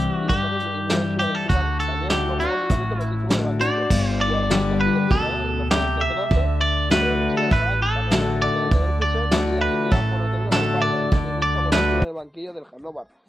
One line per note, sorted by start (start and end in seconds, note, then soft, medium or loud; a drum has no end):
0.00 0.24 C3 medium
0.00 0.26 E3 medium
0.00 0.27 G3 medium
0.00 0.27 C4 medium
0.00 0.27 E4 medium
0.00 0.14 G4 medium
0.00 closed hi-hat medium
0.14 0.28 F#4 medium
0.29 1.44 G2 medium
0.29 1.25 G2 medium
0.29 1.16 G4 medium
0.29 kick loud
0.29 closed hi-hat medium
0.60 closed hi-hat soft
0.89 1.46 E3 soft
0.89 1.47 G3 soft
0.89 1.47 C4 medium
0.89 1.47 E4 medium
0.89 snare loud
0.89 closed hi-hat medium
1.19 1.35 G4 medium
1.19 closed hi-hat medium
1.35 1.49 A4 medium
1.49 2.45 D2 medium
1.49 2.08 D3 medium
1.49 1.79 F#4 medium
1.49 kick loud
1.49 closed hi-hat medium
1.80 2.08 A4 medium
1.80 closed hi-hat medium
2.09 2.39 D3 medium
2.09 2.39 A3 medium
2.09 2.39 D4 medium
2.09 2.38 F#4 medium
2.09 2.38 G4 medium
2.09 snare loud
2.09 closed hi-hat medium
2.39 2.69 D4 soft
2.39 2.69 F#4 soft
2.39 3.02 F#4 medium
2.39 closed hi-hat medium
2.69 3.65 A1 medium
2.69 3.84 A2 medium
2.69 kick loud
2.69 closed hi-hat medium
3.00 3.26 E4 medium
3.00 closed hi-hat medium
3.29 3.58 D3 soft
3.29 3.59 A3 soft
3.29 3.59 D4 medium
3.29 3.58 F#4 medium
3.29 snare loud
3.29 closed hi-hat medium
3.60 3.90 D4 soft
3.60 3.89 F#4 medium
3.60 4.09 D5 medium
3.60 closed hi-hat medium
3.90 4.85 G1 loud
3.90 5.05 G2 loud
3.90 kick loud
3.90 crash loud
4.09 4.20 C5 medium
4.21 4.77 D5 medium
4.50 5.07 D3 medium
4.50 5.08 G3 medium
4.50 5.08 B3 medium
4.50 5.08 G4 loud
4.50 snare loud
4.81 5.12 B4 medium
5.11 6.06 D2 medium
5.11 5.68 B2 medium
5.11 5.67 A4 loud
5.11 kick loud
5.11 open hi-hat medium
5.71 6.28 C3 medium
5.71 6.02 G4 medium
5.71 snare loud
6.01 6.61 E5 loud
6.31 7.26 D2 medium
6.31 6.89 D3 medium
6.31 kick loud
6.31 open hi-hat soft
6.61 6.91 D5 loud
6.90 7.48 D3 medium
6.90 7.48 A3 medium
6.90 7.48 D4 loud
6.90 7.49 F#4 loud
6.90 7.37 B4 medium
6.90 snare loud
6.90 open hi-hat medium
7.37 7.52 A4 medium
7.51 8.46 A1 medium
7.51 8.65 A2 medium
7.51 7.80 B4 loud
7.51 kick loud
7.51 open hi-hat medium
7.82 8.38 A4 medium
8.11 8.68 D3 medium
8.11 8.68 A3 medium
8.11 8.69 D4 medium
8.11 8.69 F#4 medium
8.11 snare loud
8.11 open hi-hat medium
8.42 8.98 D5 loud
8.71 9.66 D2 loud
8.71 9.30 D3 medium
8.71 kick loud
8.71 open hi-hat soft
9.02 9.61 D5 loud
9.31 9.88 D3 medium
9.31 9.89 A3 loud
9.31 9.89 D4 medium
9.31 9.89 F#4 medium
9.31 snare loud
9.31 open hi-hat medium
9.61 9.92 B4 medium
9.91 10.87 A1 medium
9.91 11.06 A2 loud
9.91 10.48 A4 loud
9.91 kick loud
9.91 open hi-hat medium
10.51 11.08 D3 medium
10.51 11.09 A3 medium
10.51 11.09 D4 medium
10.51 11.09 F#4 medium
10.51 10.83 A4 medium
10.51 snare loud
10.51 open hi-hat medium
10.82 11.38 D5 loud
11.12 12.05 D2 medium
11.12 11.71 D3 medium
11.12 kick loud
11.12 open hi-hat medium
11.42 11.72 D5 loud
11.72 12.05 D3 medium
11.72 12.05 A3 medium
11.72 12.05 D4 loud
11.72 12.05 F#4 loud
11.72 12.05 B4 medium
11.72 snare loud
11.72 open hi-hat medium